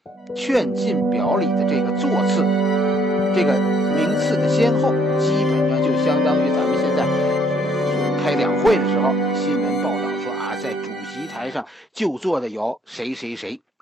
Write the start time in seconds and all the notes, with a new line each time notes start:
0.06 G3 B3 G4 B4 D5 F#5 B5
0.29 B4
0.53 G4
1.01 B3
1.25 G3
1.73 B4
1.97 A4 F#5
2.21 B4
2.46 G4
2.93 B3
3.18 G3
3.65 B4
3.89 D#3 C4 D#4 G4 C5 D5 C6
4.13 D5
4.37 C5
4.86 D4
5.10 C4
5.57 D5
5.81 F#3 C4 F#4 A4 C6
6.06 D5
6.30 F#4
6.77 C4
7.02 D3
7.50 D5
7.68 B3
7.73 G3 B3 D4 F#4 G4 B4 F#5 B5
7.80 G4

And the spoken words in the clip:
劝进表里的这个座次，这个名次的先后。基本上就相当于咱们现在说说开两会的时候，新闻报道说啊，在主席台上就坐的有谁谁谁，